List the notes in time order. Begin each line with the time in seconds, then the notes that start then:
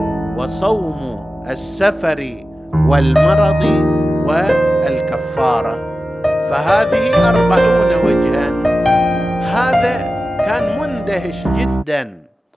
Already playing: A1 E3 G#3 C#4 E4 A4 D#5 F#5 A5
2.73 D#2
3.16 D#5
3.63 F3 A#3 D#4 G4
4.49 C5
5.37 A#4
6.24 D#5
6.68 D5
6.92 C5
7.13 A#1 D5
7.36 A#4
7.57 C5
8.02 F3 A#3 D4 G#4
8.65 D#5
8.86 G5
9.73 F5
10.39 D#5
10.59 D5
11.45 C2